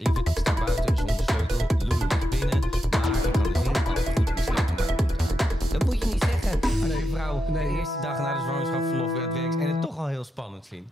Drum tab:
CC |----------------|----------------|----------------|----------------|
HH |xxoxxxoxxxoxxxox|xxoxxxoxxxoxxxox|xxoxxxoxxxoxxxox|xxoxxxoxxxoxxxox|
CP |----x-------x---|----x-------x---|----x-------x---|----x-------x---|
SD |-r-r--r-r--r-r--|r-r--r-r--r-r--r|-r--r-r--r-r--r-|r--r-r--r-r--r-r|
BD |o---o---o---o---|o---o---o---o---|o---o---o---o---|o---o---o---o---|

CC |x---------------|----------------|
HH |----------------|----------------|
CP |----------------|----------------|
SD |o---------------|----------------|
BD |----------------|----------------|